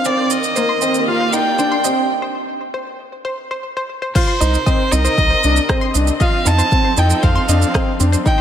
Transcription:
Already playing: string section C4
0.05 string section D#3, grand piano C4, violin D5, shaker
0.18 synth arpeggio sound C5
0.30 analog synth bass D#2, violin D#5, shaker
0.43 shaker
0.56 grand piano A#3, string section A#3, synth arpeggio sound C5, shaker
0.69 synth arpeggio sound C6
0.82 analog synth bass D#2, grand piano C4, synth arpeggio sound D#5, shaker
0.95 string section G4 D5, shaker
1.08 grand piano F4, violin F5
1.20 synth arpeggio sound C5
1.33 analog synth bass D#2, grand piano D#4, violin G5, shaker
1.59 grand piano D4, synth arpeggio sound C5, shaker
1.72 synth arpeggio sound C6
1.84 grand piano C4, synth arpeggio sound D#5, shaker
2.22 synth arpeggio sound C5
2.74 synth arpeggio sound C5
3.25 synth arpeggio sound C5
3.51 synth arpeggio sound C5
3.77 synth arpeggio sound C5
4.02 synth arpeggio sound C5
4.15 string section C3, grand piano F4, violin C5, synth arpeggio sound C5, kick, crash, shaker
4.28 synth arpeggio sound C6
4.37 grand piano D#4, string section A#4, synth arpeggio sound D#5
4.41 analog synth bass C2, shaker
4.54 shaker
4.66 grand piano C4, synth arpeggio sound D#5, kick, shaker
4.81 string section C4
4.92 analog synth bass C2, synth arpeggio sound C4, grand piano D#4, violin D#5, shaker
4.98 string section D#5
5.05 synth arpeggio sound C5, shaker
5.18 analog synth bass C2, kick, shaker
5.30 synth arpeggio sound C5
5.44 analog synth bass C2, grand piano D4, shaker
5.56 shaker
5.69 grand piano C4, synth arpeggio sound C5, kick, cross-stick, shaker
5.81 synth arpeggio sound C6
5.94 analog synth bass C2, grand piano D4, synth arpeggio sound D#5, shaker
6.07 shaker
6.20 string section F3, grand piano F4, synth arpeggio sound D#5, violin F5, kick, shaker
6.45 analog synth bass F2, synth arpeggio sound C4, grand piano D#4, violin A5, shaker
6.58 synth arpeggio sound C5, shaker
6.65 string section A4
6.72 grand piano C4, kick, shaker
6.84 synth arpeggio sound C5
6.97 analog synth bass F2, grand piano D#4, violin G5, shaker
7.10 shaker
7.23 analog synth bass F2, synth arpeggio sound C5, violin F5, kick, shaker
7.35 synth arpeggio sound C6
7.49 analog synth bass F2, grand piano D4, synth arpeggio sound D#5, shaker
7.62 shaker
7.74 grand piano C4, synth arpeggio sound D#5, kick, cross-stick, shaker
8.00 analog synth bass F2, synth arpeggio sound C4, grand piano D4, shaker
8.12 synth arpeggio sound C5, shaker
8.26 string section D#3, grand piano D#4, violin G5, kick, shaker

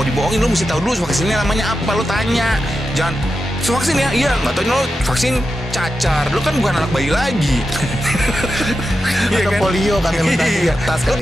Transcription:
Already playing: fingered electric bass C#1, distorted electric guitar C#2
0.02 crash
0.37 fingered electric bass E1, distorted electric guitar E2, kick, crash
0.72 fingered electric bass C#1, distorted electric guitar C#2, crash
1.09 fingered electric bass C#1, distorted electric guitar C#2, snare, crash
1.44 fingered electric bass E1, distorted electric guitar E2, kick, crash
1.82 snare
1.99 snare
2.15 fingered electric bass G#1, distorted electric guitar G#2, mid tom
2.35 snare
2.51 fingered electric bass C#1, distorted electric guitar C#2, kick, crash
2.71 snare
2.88 crash
3.23 fingered electric bass F#1, distorted electric guitar F#2, kick, crash
3.58 crash
3.94 fingered electric bass C#1, distorted electric guitar C#2, snare, crash
4.29 fingered electric bass E1, distorted electric guitar E2, kick, crash
4.65 crash
5.00 fingered electric bass B1, distorted electric guitar B2, kick, crash
5.35 fingered electric bass B1, distorted electric guitar B2, kick, crash
5.70 crash
6.05 fingered electric bass C#1, distorted electric guitar C#2, kick, crash
6.41 crash
6.77 fingered electric bass A1, distorted electric guitar A2, snare, crash
7.12 fingered electric bass F#1, distorted electric guitar F#2, kick, crash
7.48 fingered electric bass C#1, distorted electric guitar C#2, kick, crash
7.83 crash
8.19 fingered electric bass C#1, distorted electric guitar C#2, kick, crash
8.38 snare
8.54 crash
8.90 fingered electric bass F#1, distorted electric guitar F#2, kick, crash
9.26 crash
9.62 fingered electric bass C#1, distorted electric guitar C#2, snare, crash
9.97 fingered electric bass E1, distorted electric guitar E2, kick, crash
10.33 crash
10.68 fingered electric bass B1, distorted electric guitar B2, kick, crash
11.04 fingered electric bass B1, distorted electric guitar B2, kick, crash

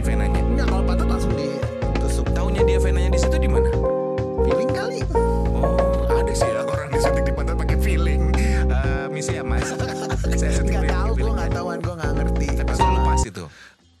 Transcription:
0.03 sub bass A#1, tonewheel organ F3 A#3 C#4 G#4, string section A#3 F4 G#4 C5 C#5, cajon slap
0.35 cajon bass
0.68 cajon slap
0.98 tonewheel organ F3 A#3 C#4 G#4, cajon slap
1.18 sub bass G#1
1.30 cajon bass
1.63 cajon bass
1.82 sub bass G#1, tonewheel organ F3 A#3 C#4 G#4, cajon bass
1.93 sub bass A#1, tonewheel organ F3 A#3 C#4 G#4, cajon slap
2.25 sub bass A#1, tonewheel organ F3 A#3 C#4 G#4, cajon bass, cajon slap
2.45 cajon slap
2.57 sub bass C2, tonewheel organ D#3 G3 C4 G4, upright piano A#4, cajon bass
2.89 cajon slap
3.12 upright piano C5
3.23 upright piano C5, cajon slap
3.53 upright piano A#4, cajon slap
3.72 sub bass A#1, tonewheel organ D#3 G3 C4 G4, cajon bass
3.83 upright piano C5, cajon slap
4.18 cajon bass
4.37 sub bass C2, upright piano A#4, cajon slap
4.50 upright piano C5, cajon slap
4.69 cajon bass
4.82 cajon slap
5.01 sub bass G#1, cajon bass
5.14 sub bass A#1, tonewheel organ F3 A#3 C#4 G#4, upright piano A#4, cajon slap
5.45 cajon bass
5.63 upright piano C#5
5.78 upright piano C#5, cajon slap
6.09 tonewheel organ F3 A#3 C#4 G#4, upright piano A#4, cajon slap
6.29 sub bass G#1
6.41 upright piano C#5, cajon bass
6.73 cajon bass
6.92 sub bass G#1, tonewheel organ F3 A#3 C#4 G#4, upright piano A#4, cajon bass
7.04 sub bass A#1, tonewheel organ F3 A#3 C#4 G#4, upright piano C#5, cajon slap
7.36 sub bass A#1, tonewheel organ F3 A#3 C#4 G#4, cajon slap
7.56 cajon slap
7.68 sub bass C2, tonewheel organ D#3 G3 C4 G4, cajon bass
8.01 cajon slap
8.34 cajon slap
8.65 cajon slap
8.83 sub bass A#1, tonewheel organ D#3 G3 C4 G4, cajon bass
8.96 cajon slap
9.29 cajon bass
9.48 sub bass C2, cajon slap
9.62 cajon slap
9.80 cajon bass
9.93 cajon slap
10.12 sub bass G#1, cajon bass
10.24 sub bass A#1, tonewheel organ F3 A#3 C#4 G#4, cajon slap
10.56 cajon bass
10.89 cajon slap
11.19 tonewheel organ F3 A#3 C#4 G#4, cajon slap
11.40 sub bass G#1
11.51 cajon bass
11.84 cajon bass
12.03 sub bass G#1, tonewheel organ F3 A#3 C#4 G#4, cajon bass
12.14 sub bass A#1, tonewheel organ F3 A#3 C#4 G#4, cajon slap
12.36 cajon slap
12.47 sub bass A#1, tonewheel organ F3 A#3 C#4 G#4, cajon slap
12.68 cajon slap
12.78 sub bass C2, tonewheel organ D#3 G3 C4 G4, upright piano A#5, cajon bass
13.11 cajon slap

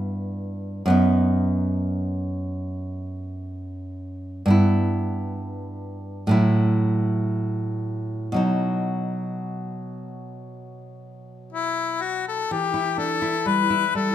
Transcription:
Already playing: nylon-string guitar G2 B3 E4
0.86 nylon-string guitar F#2 B3
0.90 nylon-string guitar D#4
4.46 nylon-string guitar G2 B3
4.50 nylon-string guitar E4
6.27 nylon-string guitar A2 F#3 E4
8.32 nylon-string guitar B2 F#3
8.36 nylon-string guitar D#4
11.52 harmonica E4
12.02 harmonica F#4
12.28 harmonica A4
12.51 nylon-string guitar E3, harmonica G4
12.74 nylon-string guitar E4
12.98 nylon-string guitar D4, harmonica A4
13.22 nylon-string guitar E4
13.46 nylon-string guitar G3, harmonica B4
13.70 nylon-string guitar E4
13.95 nylon-string guitar G3, harmonica A4

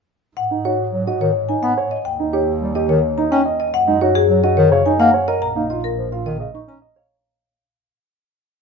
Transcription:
0.37 double bass G#2, marimba F#5
0.51 grand piano D#4
0.65 grand piano F#4, marimba C#5
0.93 bass clarinet F#3
1.07 grand piano F#4, marimba D#5
1.21 bass clarinet D#3, marimba C#5
1.49 grand piano D#4, marimba G#5
1.63 bass clarinet B3, marimba F#5
1.78 grand piano C#5
1.91 marimba D#5
2.05 double bass D#2, marimba G5
2.20 grand piano D#4
2.33 grand piano G4, marimba C#5
2.61 bass clarinet G3
2.75 grand piano G4, marimba D#5
2.89 bass clarinet D#3, marimba C#5
3.18 grand piano D#4, marimba A#5
3.31 bass clarinet C#4, marimba G5
3.46 grand piano D#5
3.60 marimba D#5
3.73 double bass F#2, marimba F#5
3.87 bass clarinet G#3, grand piano D#4
4.01 grand piano F#4, marimba C#5
4.15 marimba G#4
4.29 bass clarinet F#3
4.44 grand piano F#4, marimba D#5
4.57 bass clarinet D#3, marimba C#5
4.71 bass clarinet C#3, grand piano C#5
4.86 grand piano D#4, marimba G#5
4.99 bass clarinet A#3, marimba F#5
5.14 grand piano C#5
5.28 grand piano A#4, marimba D#5
5.42 double bass A#1, marimba A#5
5.56 bass clarinet A#3, grand piano D#4
5.70 grand piano F4, marimba D#5
5.84 marimba A#4
5.98 bass clarinet F3
6.12 grand piano F4, marimba F5
6.26 bass clarinet D#3, marimba D#5
6.39 bass clarinet C#3, grand piano D#5
6.54 grand piano D#4, marimba C#6
6.68 bass clarinet C#4, marimba A#5
6.82 grand piano D#5
6.96 grand piano C#5, marimba F5

